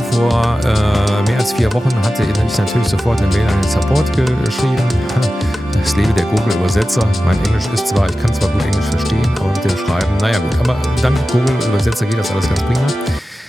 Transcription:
Already playing: G3 C4 F4 C5 F5 A5 D6
0.00 D4
0.12 F4, shaker
0.31 D2, kick, shaker
0.43 D4, cross-stick, closed hi-hat, shaker
0.62 closed hi-hat
0.75 D2, shaker
0.93 G3 C4, cajon slap, low conga, shaker
0.97 F4
1.07 A4, closed hi-hat, shaker
1.26 cajon bass, closed hi-hat
1.39 G4, shaker
1.58 D4, kick, cajon slap, shaker
1.71 F4, cross-stick, closed hi-hat, shaker
1.90 closed hi-hat
2.03 D4, shaker
2.22 D2, low conga, shaker
2.33 D2 G3 C4 F4, kick, closed hi-hat, shaker
2.54 cajon bass, closed hi-hat
2.67 A4, shaker
2.86 D2, kick, shaker
2.98 G4, cross-stick, closed hi-hat, shaker
3.18 D4, closed hi-hat
3.31 D2 F4, shaker
3.48 G3 C4, cajon slap, low conga, shaker
3.52 F4
3.63 D2 D4, closed hi-hat, shaker
3.82 closed hi-hat
3.96 shaker
4.14 kick, shaker
4.26 A4, cross-stick, closed hi-hat, shaker
4.46 closed hi-hat
4.58 G4, cajon bass, shaker
4.77 D4, cajon slap, low conga, shaker
4.88 D2 G3 C4 F4, kick, closed hi-hat, shaker
5.09 cajon bass, closed hi-hat
5.22 D4, shaker
5.41 D2, kick, shaker
5.54 cross-stick, closed hi-hat, shaker
5.73 closed hi-hat
5.86 D2 A4, shaker
6.04 G3 C4 F4, kick, cajon slap, low conga, shaker
6.18 G4, closed hi-hat, shaker
6.37 D4, cajon bass, closed hi-hat
6.47 G3 C4 F4, shaker
6.51 F4
6.69 kick, cajon slap, shaker
6.82 D4, cross-stick, closed hi-hat, shaker
7.01 F2, closed hi-hat
7.14 shaker
7.33 A1, low conga, shaker
7.43 D2 B3 A4 B4 D5 E5 G5, kick, closed hi-hat, shaker
7.64 A4, cajon bass, closed hi-hat
7.77 G4, shaker
7.96 D2 D4, kick, shaker
8.09 F4, cross-stick, closed hi-hat, shaker
8.28 closed hi-hat
8.40 D2 D4, shaker
8.58 B3 E5, cajon slap, low conga, shaker
8.62 A4
8.73 D2, closed hi-hat, shaker
8.92 closed hi-hat
9.05 A4, shaker
9.24 A4, kick, shaker
9.36 G4, cross-stick, closed hi-hat, shaker
9.55 D4, closed hi-hat
9.69 F4, cajon bass, shaker
9.88 cajon slap, low conga, shaker
9.99 D2 B3 D4 E5, kick, closed hi-hat, shaker
10.03 A4
10.20 closed hi-hat
10.33 shaker
10.52 D2, kick, shaker
10.65 A4, cross-stick, closed hi-hat, shaker
10.84 A4, closed hi-hat
10.97 D2 G4, shaker
11.14 B3 D4 A4 E5, cajon slap, low conga, shaker
11.29 F4, closed hi-hat, shaker
11.47 cajon bass, closed hi-hat
11.60 D4, shaker
11.79 kick, cajon slap, shaker
11.92 cross-stick, closed hi-hat, shaker
12.12 closed hi-hat
12.24 A4, shaker
12.43 D2 A4, low conga, shaker
12.54 D2 B3 G4 E5, kick, closed hi-hat, shaker
12.58 A4
12.75 D4, cajon bass, closed hi-hat
12.88 F4, shaker
13.07 D2, kick, shaker

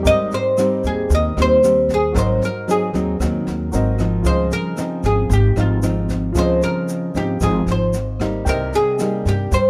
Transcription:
Already playing: G3 C4 D#4
0.03 G#1 G#2 G4 A#4 C5, kick, snare, shaker
0.07 D#5
0.32 C5, snare, shaker
0.57 G3 C4 D#4, cross-stick, snare, shaker
0.84 D#2 G#4, kick, snare, shaker
1.10 D#2 D#3, kick, snare, shaker
1.15 D#5
1.37 D#2 G3 C4 D#4, cross-stick, snare, shaker
1.42 C5
1.63 G3 C4 D#4, snare, shaker
1.89 kick, snare, shaker
1.94 G#4
2.12 G#1 G#2 F#3 C4 F#4 A#4 C5, kick, cross-stick, snare
2.16 D#4 C5 D#5, shaker
2.41 snare, shaker
2.45 A#4
2.67 F#3 C4 D#4 G#4, snare, shaker
2.93 D#2 F#3 C4 D#4, kick, snare, shaker
3.20 D#2 D#3 F#3 C4 D#4, kick, cross-stick, snare, shaker
3.47 D#2, snare, shaker
3.72 G#1 F#3 C4 D#4 F#4 A#4 C5 D#5, snare, shaker
3.99 F3 C4 D#4, kick, cross-stick, snare, shaker
4.22 C#2 C#3 F4 G#4 C5, kick, snare, shaker
4.26 C5 D#5
4.51 A#4, snare, shaker
4.77 F3 C4 D#4, cross-stick, snare, shaker
5.03 G#1 G#4, kick, snare, shaker
5.30 G#1 G#2 G4, kick, snare, shaker
5.56 G#1 F3 C4 D#4 F4, cross-stick, snare, shaker
5.82 F3 C4 D#4, snare, shaker
6.09 kick, snare, shaker
6.33 C#2 C#3 F3 C4 D#4 F4 G#4, kick, cross-stick, snare, shaker
6.37 C5 D#5
6.62 A#4, snare, shaker
6.89 snare, shaker
7.15 G#1 F3 C4 D#4 G4, kick, snare, shaker
7.41 G#1 G#2 F3 C4 D#4 G#4, kick, cross-stick, snare, shaker
7.66 G#1, snare, shaker
7.72 C5
7.93 snare, shaker
8.20 G3 A#3 D#4, kick, cross-stick, snare, shaker
8.45 C2 C3 A#4 C5 G5, kick, snare, shaker
8.49 A#4 D#5
8.73 G#4, snare, shaker
8.99 G3 A#3 D#4, cross-stick, snare, shaker
9.25 G2 G4, kick, snare, shaker
9.51 G2 C5, kick, snare, shaker

